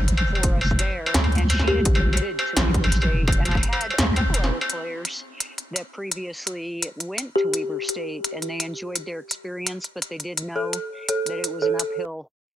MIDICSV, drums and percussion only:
0, 0, Header, 1, 3, 480
1, 0, Start_track
1, 0, Tempo, 355030
1, 591, Time_signature, 4, 2, 24, 8
1, 16296, End_track
2, 0, Start_track
2, 0, Title_t, "Struck metal"
2, 236, Note_on_c, 9, 77, 76
2, 371, Note_off_c, 9, 77, 0
2, 477, Note_on_c, 9, 77, 48
2, 613, Note_off_c, 9, 77, 0
2, 827, Note_on_c, 9, 77, 76
2, 962, Note_off_c, 9, 77, 0
2, 1066, Note_on_c, 9, 77, 50
2, 1201, Note_off_c, 9, 77, 0
2, 1438, Note_on_c, 9, 77, 79
2, 1573, Note_off_c, 9, 77, 0
2, 1676, Note_on_c, 9, 77, 53
2, 1811, Note_off_c, 9, 77, 0
2, 2026, Note_on_c, 9, 77, 76
2, 2161, Note_off_c, 9, 77, 0
2, 2264, Note_on_c, 9, 77, 50
2, 2400, Note_off_c, 9, 77, 0
2, 2638, Note_on_c, 9, 77, 81
2, 2773, Note_off_c, 9, 77, 0
2, 2877, Note_on_c, 9, 77, 55
2, 3013, Note_off_c, 9, 77, 0
2, 3228, Note_on_c, 9, 77, 83
2, 3364, Note_off_c, 9, 77, 0
2, 3469, Note_on_c, 9, 77, 50
2, 3604, Note_off_c, 9, 77, 0
2, 3838, Note_on_c, 9, 77, 82
2, 3973, Note_off_c, 9, 77, 0
2, 4080, Note_on_c, 9, 77, 54
2, 4216, Note_off_c, 9, 77, 0
2, 4429, Note_on_c, 9, 77, 82
2, 4564, Note_off_c, 9, 77, 0
2, 4669, Note_on_c, 9, 77, 52
2, 4750, Note_off_c, 9, 77, 0
2, 4750, Note_on_c, 9, 77, 44
2, 4829, Note_off_c, 9, 77, 0
2, 4829, Note_on_c, 9, 77, 36
2, 4965, Note_off_c, 9, 77, 0
2, 5038, Note_on_c, 9, 77, 80
2, 5174, Note_off_c, 9, 77, 0
2, 5279, Note_on_c, 9, 77, 55
2, 5414, Note_off_c, 9, 77, 0
2, 5628, Note_on_c, 9, 77, 81
2, 5764, Note_off_c, 9, 77, 0
2, 5868, Note_on_c, 9, 77, 54
2, 6003, Note_off_c, 9, 77, 0
2, 6237, Note_on_c, 9, 77, 78
2, 6372, Note_off_c, 9, 77, 0
2, 16296, End_track
3, 0, Start_track
3, 0, Title_t, "Drums"
3, 108, Note_on_c, 9, 42, 59
3, 243, Note_off_c, 9, 42, 0
3, 585, Note_on_c, 9, 42, 75
3, 589, Note_on_c, 9, 36, 105
3, 720, Note_off_c, 9, 42, 0
3, 724, Note_off_c, 9, 36, 0
3, 960, Note_on_c, 9, 36, 59
3, 1066, Note_on_c, 9, 42, 58
3, 1095, Note_off_c, 9, 36, 0
3, 1201, Note_off_c, 9, 42, 0
3, 1546, Note_on_c, 9, 38, 106
3, 1546, Note_on_c, 9, 42, 72
3, 1681, Note_off_c, 9, 38, 0
3, 1681, Note_off_c, 9, 42, 0
3, 1787, Note_on_c, 9, 42, 15
3, 1829, Note_off_c, 9, 42, 0
3, 1829, Note_on_c, 9, 42, 22
3, 1866, Note_off_c, 9, 42, 0
3, 1866, Note_on_c, 9, 42, 27
3, 2001, Note_off_c, 9, 42, 0
3, 2026, Note_on_c, 9, 42, 62
3, 2156, Note_on_c, 9, 38, 34
3, 2161, Note_off_c, 9, 42, 0
3, 2291, Note_off_c, 9, 38, 0
3, 2506, Note_on_c, 9, 42, 76
3, 2509, Note_on_c, 9, 36, 107
3, 2641, Note_off_c, 9, 42, 0
3, 2644, Note_off_c, 9, 36, 0
3, 2934, Note_on_c, 9, 42, 63
3, 3069, Note_off_c, 9, 42, 0
3, 3469, Note_on_c, 9, 38, 105
3, 3469, Note_on_c, 9, 42, 76
3, 3604, Note_off_c, 9, 38, 0
3, 3604, Note_off_c, 9, 42, 0
3, 3709, Note_on_c, 9, 42, 35
3, 3710, Note_on_c, 9, 36, 99
3, 3845, Note_off_c, 9, 36, 0
3, 3845, Note_off_c, 9, 42, 0
3, 3948, Note_on_c, 9, 42, 63
3, 4083, Note_off_c, 9, 42, 0
3, 4430, Note_on_c, 9, 36, 111
3, 4496, Note_on_c, 9, 42, 80
3, 4566, Note_off_c, 9, 36, 0
3, 4631, Note_off_c, 9, 42, 0
3, 4669, Note_on_c, 9, 42, 38
3, 4801, Note_on_c, 9, 36, 60
3, 4805, Note_off_c, 9, 42, 0
3, 4908, Note_on_c, 9, 42, 65
3, 4936, Note_off_c, 9, 36, 0
3, 5043, Note_off_c, 9, 42, 0
3, 5147, Note_on_c, 9, 42, 37
3, 5283, Note_off_c, 9, 42, 0
3, 5387, Note_on_c, 9, 38, 109
3, 5387, Note_on_c, 9, 42, 76
3, 5522, Note_off_c, 9, 38, 0
3, 5522, Note_off_c, 9, 42, 0
3, 5628, Note_on_c, 9, 42, 35
3, 5764, Note_off_c, 9, 42, 0
3, 5868, Note_on_c, 9, 42, 65
3, 5999, Note_on_c, 9, 38, 36
3, 6003, Note_off_c, 9, 42, 0
3, 6134, Note_off_c, 9, 38, 0
3, 6348, Note_on_c, 9, 42, 74
3, 6483, Note_off_c, 9, 42, 0
3, 6827, Note_on_c, 9, 42, 63
3, 6963, Note_off_c, 9, 42, 0
3, 7306, Note_on_c, 9, 42, 71
3, 7442, Note_off_c, 9, 42, 0
3, 7545, Note_on_c, 9, 42, 35
3, 7680, Note_off_c, 9, 42, 0
3, 7787, Note_on_c, 9, 42, 62
3, 7922, Note_off_c, 9, 42, 0
3, 8267, Note_on_c, 9, 42, 74
3, 8403, Note_off_c, 9, 42, 0
3, 8745, Note_on_c, 9, 42, 61
3, 8881, Note_off_c, 9, 42, 0
3, 9226, Note_on_c, 9, 42, 75
3, 9362, Note_off_c, 9, 42, 0
3, 9468, Note_on_c, 9, 42, 36
3, 9603, Note_off_c, 9, 42, 0
3, 9709, Note_on_c, 9, 42, 62
3, 9844, Note_off_c, 9, 42, 0
3, 10188, Note_on_c, 9, 42, 72
3, 10323, Note_off_c, 9, 42, 0
3, 10665, Note_on_c, 9, 42, 61
3, 10800, Note_off_c, 9, 42, 0
3, 11146, Note_on_c, 9, 42, 72
3, 11281, Note_off_c, 9, 42, 0
3, 11386, Note_on_c, 9, 42, 33
3, 11522, Note_off_c, 9, 42, 0
3, 11627, Note_on_c, 9, 42, 60
3, 11762, Note_off_c, 9, 42, 0
3, 12107, Note_on_c, 9, 42, 70
3, 12242, Note_off_c, 9, 42, 0
3, 12587, Note_on_c, 9, 42, 59
3, 12722, Note_off_c, 9, 42, 0
3, 13068, Note_on_c, 9, 42, 69
3, 13203, Note_off_c, 9, 42, 0
3, 13308, Note_on_c, 9, 42, 34
3, 13443, Note_off_c, 9, 42, 0
3, 13547, Note_on_c, 9, 42, 58
3, 13683, Note_off_c, 9, 42, 0
3, 13788, Note_on_c, 9, 42, 32
3, 13923, Note_off_c, 9, 42, 0
3, 14026, Note_on_c, 9, 42, 70
3, 14161, Note_off_c, 9, 42, 0
3, 14509, Note_on_c, 9, 42, 59
3, 14645, Note_off_c, 9, 42, 0
3, 14988, Note_on_c, 9, 42, 70
3, 15123, Note_off_c, 9, 42, 0
3, 15229, Note_on_c, 9, 42, 33
3, 15364, Note_off_c, 9, 42, 0
3, 15466, Note_on_c, 9, 42, 58
3, 15601, Note_off_c, 9, 42, 0
3, 15946, Note_on_c, 9, 42, 71
3, 16081, Note_off_c, 9, 42, 0
3, 16296, End_track
0, 0, End_of_file